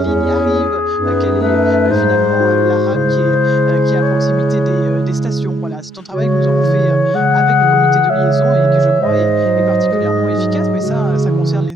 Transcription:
0.04 0.68 E2 soft
0.04 0.66 C#4 soft
0.04 0.66 E4 soft
0.04 1.44 G#4 medium
0.96 1.93 F#2 soft
0.96 1.43 B3 soft
0.96 1.87 D#4 soft
1.42 1.92 A3 soft
1.42 1.92 B4 medium
1.90 2.96 G#2 soft
1.90 2.94 G#3 soft
1.90 2.42 D#4 soft
1.90 2.95 C5 soft
2.41 2.94 F#4 soft
2.94 5.78 C#3 soft
2.94 5.74 G#3 soft
2.94 5.73 E4 soft
2.94 4.04 C5 soft
4.03 5.08 C#5 soft
6.11 7.03 C#3 soft
6.11 6.66 G#3 soft
6.11 6.65 F#4 soft
6.11 7.17 C#5 soft
6.63 7.16 E3 soft
6.63 7.13 E4 soft
7.14 7.98 C#3 soft
7.14 7.64 G#3 soft
7.14 8.07 G#4 soft
7.14 8.11 F#5 medium
7.62 8.09 E3 soft
8.09 8.90 C#3 soft
8.09 8.57 G#3 soft
8.09 9.02 C#5 soft
8.09 9.04 E5 soft
8.56 9.00 E3 soft
9.01 9.82 G#2 soft
9.01 9.47 G#3 soft
9.01 9.94 C5 soft
9.01 11.30 D#5 soft
9.46 9.93 F#3 soft
9.91 10.73 G#2 soft
9.91 10.39 G#3 soft
9.91 10.85 G#4 soft
10.37 10.81 F#3 soft
10.82 11.64 C#3 soft
10.82 11.30 G#3 soft
10.82 11.30 F#4 soft
11.28 11.70 E3 soft
11.28 11.70 E4 soft

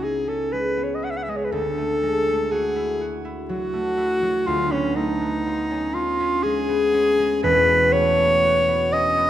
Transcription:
0.00 1.57 C#2 soft
0.00 0.76 B3 soft
0.00 0.26 C#4 soft
0.00 0.45 D#4 soft
0.00 2.75 E4 soft
0.04 0.30 G#4 medium
0.28 1.01 C#4 soft
0.28 0.54 A4 medium
0.52 1.27 G#3 soft
0.52 0.85 B4 medium
0.77 1.57 B3 soft
0.84 0.96 C#5 medium
0.95 1.06 D#5 medium
1.02 1.57 C#4 soft
1.02 1.12 F#5 medium
1.10 1.18 E5 medium
1.17 1.24 F#5 medium
1.23 1.31 E5 medium
1.28 1.57 G#3 soft
1.28 1.38 D#5 medium
1.37 1.46 C#5 medium
1.45 1.53 B4 medium
1.52 4.46 D2 medium
1.52 2.52 A4 loud
1.78 2.27 A3 soft
2.03 2.45 G#3 soft
2.28 3.72 A3 soft
2.51 3.00 F#4 medium
2.51 3.23 G#4 medium
2.76 3.23 E4 medium
3.01 3.42 F#4 soft
3.25 3.96 E4 soft
3.49 4.21 F#3 medium
3.49 4.48 F#4 loud
3.73 4.51 A3 soft
3.97 4.51 E4 medium
4.22 4.51 F#3 medium
4.47 7.48 D2 medium
4.47 4.73 F4 loud
4.72 5.20 B3 medium
4.72 4.97 C#4 medium
4.96 5.38 A3 medium
4.96 5.96 D#4 medium
5.21 6.68 B3 medium
5.47 7.48 F4 medium
5.71 6.19 C#4 medium
5.94 6.37 D#4 medium
5.94 6.45 F4 loud
6.20 6.93 C#4 medium
6.44 7.18 G#3 medium
6.44 7.43 G#4 loud
6.69 7.68 B3 medium
6.94 8.91 C#4 medium
7.19 9.29 G#3 medium
7.43 9.29 E1 medium
7.43 9.29 E2 medium
7.43 7.94 B4 loud
7.69 8.17 B3 medium
7.93 8.36 A3 medium
7.93 8.94 C#5 loud
8.18 8.67 B3 medium
8.44 9.29 F#4 medium
8.68 9.16 B3 medium
8.93 9.29 C#4 medium
8.93 9.29 D#5 loud
9.18 9.29 B3 medium

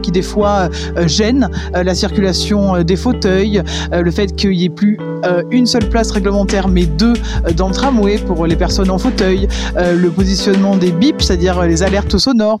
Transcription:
0.00 0.39 A1 medium
0.00 0.38 G3 medium
0.00 4.46 G3 medium
0.00 0.39 C4 medium
0.00 4.47 G4 medium
0.00 0.39 A4 medium
0.41 4.46 D2 medium
0.41 2.06 E3 medium
0.41 2.07 D4 medium
0.41 2.08 A4 medium
2.10 3.08 E3 medium
2.10 3.08 D4 medium
2.10 3.09 A4 medium
3.12 4.77 E3 medium
3.12 4.77 D4 medium
3.12 4.78 A4 medium
4.99 5.77 E3 medium
4.99 5.78 D4 medium
4.99 5.78 B4 medium
5.80 6.79 A1 loud
5.80 7.46 G3 medium
5.80 12.20 A3 medium
5.80 7.47 C4 medium
5.80 12.20 A4 medium
5.80 7.47 A4 medium
5.80 kick loud
5.80 closed hi-hat medium
5.80 shaker soft
6.00 shaker soft
6.15 closed hi-hat medium
6.15 shaker medium
6.34 shaker soft
6.48 snare loud
6.48 closed hi-hat medium
6.48 shaker soft
6.68 kick medium
6.68 shaker soft
6.82 7.13 A1 loud
6.82 closed hi-hat medium
6.82 shaker medium
7.01 closed hi-hat soft
7.01 shaker soft
7.15 7.46 A1 medium
7.15 closed hi-hat medium
7.15 shaker medium
7.35 kick medium
7.35 shaker soft
7.48 8.48 A1 loud
7.48 kick medium
7.48 closed hi-hat medium
7.48 shaker medium
7.67 8.46 G3 medium
7.67 8.47 C4 medium
7.67 8.48 B4 medium
7.67 shaker soft
7.83 snare loud
7.83 closed hi-hat medium
7.83 shaker soft
8.03 closed hi-hat soft
8.03 shaker soft
8.16 closed hi-hat medium
8.16 shaker medium
8.36 shaker soft
8.50 9.49 A1 loud
8.50 10.16 G3 medium
8.50 10.16 C4 medium
8.50 10.16 A4 medium
8.50 kick loud
8.50 closed hi-hat medium
8.50 shaker medium
8.70 kick medium
8.70 shaker soft
8.84 closed hi-hat medium
8.84 shaker medium
9.03 snare medium
9.03 shaker soft
9.16 snare loud
9.16 closed hi-hat medium
9.16 shaker medium
9.37 kick medium
9.37 shaker soft
9.50 9.82 A1 loud
9.50 closed hi-hat medium
9.50 shaker medium
9.69 shaker soft
9.84 open hi-hat medium
9.84 shaker medium
10.03 shaker soft
10.18 kick loud
10.18 closed hi-hat medium
10.18 shaker medium
10.38 11.17 G3 medium
10.38 11.17 C4 medium
10.38 11.18 B4 medium
10.38 closed hi-hat soft
10.38 shaker soft
10.52 snare loud
10.52 closed hi-hat medium
10.52 shaker medium
10.71 snare soft
10.71 shaker soft
10.85 closed hi-hat medium
10.85 shaker loud
11.04 shaker soft
11.19 12.19 D2 medium
11.19 12.20 E3 medium
11.19 12.20 D4 medium
11.19 12.20 A4 medium
11.19 kick loud
11.19 closed hi-hat medium
11.19 shaker medium
11.39 shaker soft
11.53 closed hi-hat medium
11.53 shaker medium
11.72 shaker soft
11.87 snare loud
11.87 closed hi-hat medium
11.87 shaker medium
12.07 kick medium
12.07 shaker soft

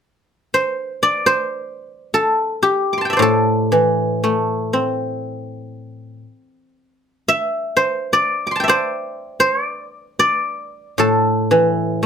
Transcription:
0.54 1.26 C5 soft
1.03 2.87 D5 medium
1.26 3.16 C5 medium
2.14 3.22 A4 soft
2.63 4.98 G4 soft
2.93 4.15 D6 soft
2.98 4.46 A5 soft
2.98 4.28 C6 soft
3.05 4.61 G5 soft
3.10 4.98 D5 soft
3.10 4.82 E5 soft
3.17 6.23 A2 soft
3.17 5.15 C5 soft
3.22 5.57 A4 medium
3.72 5.74 E3 soft
4.24 6.24 A3 soft
4.73 6.73 C4 soft
7.28 8.63 E5 medium
7.77 8.69 C5 medium
8.13 8.67 D5 medium
8.47 9.69 D6 soft
8.51 9.82 C6 soft
8.56 10.01 A5 soft
8.60 10.36 E5 soft
8.60 10.15 G5 soft
8.68 9.40 C5 medium
8.68 9.39 D5 soft
9.40 9.63 C5 medium
9.63 10.19 D5 medium
10.19 12.04 D5 medium
10.98 12.05 A2 soft
10.98 12.05 A4 soft
11.51 12.05 E3 soft

